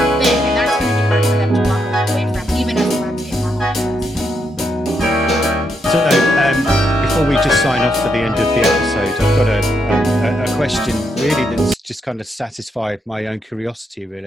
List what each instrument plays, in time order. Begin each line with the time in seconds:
Already playing: upright bass C#2, hollow-body jazz guitar C#3 G#3, grand piano E3 B3 C#4 G#4, trumpet section E4 B4 C#5 G#5, saxophone section B4
0.00 saxophone section G#3 C#4 E4, hollow-body jazz guitar B3 E4
0.24 saxophone section C#4 G#4 B4 D#5, snare, ride
0.38 hollow-body jazz guitar C#3 G#3 B3 E4
0.65 saxophone section B3 E4 G#4 C#5, trumpet section E4 B4 C#5 G#5, muted upright bass stroke, open hi-hat
0.79 upright bass G#2, hollow-body jazz guitar C#3 G#3 B3 E4, open hi-hat
1.10 saxophone section G#3 C#4 E4 B4
1.23 hollow-body jazz guitar C#3 G#3 B3 E4, closed hi-hat
1.50 grand piano F#3 B3 D#4 G#4, saxophone section D#4
1.54 saxophone section F#3 B3 G#4
1.63 hollow-body jazz guitar G#2 F#3 B3 D#4, upright bass G#2, open hi-hat
1.92 trumpet section F#4 B4 D#5 G#5
2.06 hollow-body jazz guitar G#2 F#3 B3 D#4, closed hi-hat
2.34 upright bass A2, open hi-hat
2.48 upright bass D#2, hollow-body jazz guitar G#2 F#3 B3 D#4, open hi-hat
2.76 grand piano F#3 B3 D#4 G#4, snare
2.89 hollow-body jazz guitar G#2 F#3 B3 D#4, closed hi-hat
3.18 open hi-hat
3.31 upright bass G#1, hollow-body jazz guitar G#2 F#3 B3 D#4, open hi-hat
3.60 trumpet section F#4 B4 D#5 G#5
3.75 hollow-body jazz guitar G#2 F#3 B3 D#4, closed hi-hat
4.01 upright bass A1, open hi-hat
4.15 upright bass D#2, hollow-body jazz guitar G#2 F#3 B3, open hi-hat
4.19 hollow-body jazz guitar D#4
4.57 upright bass E2, hollow-body jazz guitar G#2 F#3 B3 D#4, closed hi-hat
4.86 grand piano E3 C#4 D#4 G4, open hi-hat
4.99 upright bass D#2, hollow-body jazz guitar D#3 G3 C#4, saxophone section G3 C#4 E4 A#4, trumpet section E4 C#5 D#5 G5, open hi-hat
5.03 hollow-body jazz guitar E4
5.28 snare
5.42 hollow-body jazz guitar D#3 G3 C#4 E4, trumpet section E4 C#5 D#5 G5, closed hi-hat
5.69 muted upright bass stroke, open hi-hat
5.84 upright bass A#1, hollow-body jazz guitar D#3 G3 C#4 E4, saxophone section C#4 G4 A#4 D#5, open hi-hat
6.11 grand piano D#3 E3 C#4 G4, saxophone section A#3 E4 G4 C#5, snare, ride
6.26 hollow-body jazz guitar D#3 G3 C#4 E4
6.53 upright bass C#2, open hi-hat
6.65 upright bass G1, hollow-body jazz guitar D#3 G3 C#4, grand piano E3 C#4 D#4, saxophone section C#4 G4 A#4 D#5 E5, trumpet section D#4 C#5 G5, open hi-hat
6.69 hollow-body jazz guitar E4, grand piano G4
7.09 hollow-body jazz guitar D#3 G3 C#4 E4, closed hi-hat
7.35 saxophone section C#4 G4 A#4 D#5, open hi-hat
7.48 hollow-body jazz guitar D#3 G3, saxophone section A#3 E4 G4 C#5, open hi-hat
7.53 upright bass A#1, hollow-body jazz guitar C#4 E4
7.77 saxophone section C#4 G4 A#4 D#5
7.94 hollow-body jazz guitar D#3 G3 C#4 E4, closed hi-hat
8.19 upright bass C2, saxophone section C#4 G4 A#4 E5
8.33 upright bass C#2, hollow-body jazz guitar C#3, saxophone section B3 E4 G#4 D#5, open hi-hat
8.37 hollow-body jazz guitar G#3 B3 E4
8.61 saxophone section B3 E4 G#4 C#5, trumpet section E4 B4 C#5 G#5, snare, ride
8.78 hollow-body jazz guitar C#3 G#3 B3 E4
9.06 muted upright bass stroke, open hi-hat
9.19 upright bass G#1, hollow-body jazz guitar C#3 G#3 B3 E4, saxophone section G#3 C#4 E4 B4, open hi-hat
9.46 saxophone section G#3 C#4 E4 A#4
9.62 hollow-body jazz guitar C#3 G#3 B3 E4, closed hi-hat
9.89 saxophone section F#3 B3 D#4 G#4, grand piano F#3 B3 D#4 G#4, trumpet section F#4 B4 D#5 G#5
10.04 upright bass G#1, hollow-body jazz guitar G#2 F#3 B3 D#4, open hi-hat
10.46 hollow-body jazz guitar G#2 F#3 B3 D#4, closed hi-hat
10.73 upright bass D2, trumpet section E4 C#5 D#5 G5, open hi-hat
10.88 upright bass D#2, hollow-body jazz guitar D#3 G3 C#4 E4, open hi-hat
11.16 snare
11.30 hollow-body jazz guitar D#3 G3 C#4 E4, trumpet section E4 C#5 D#5 A#5, closed hi-hat
11.56 upright bass G1, grand piano F#3 B3 D#4 G#4, open hi-hat
11.70 upright bass G#1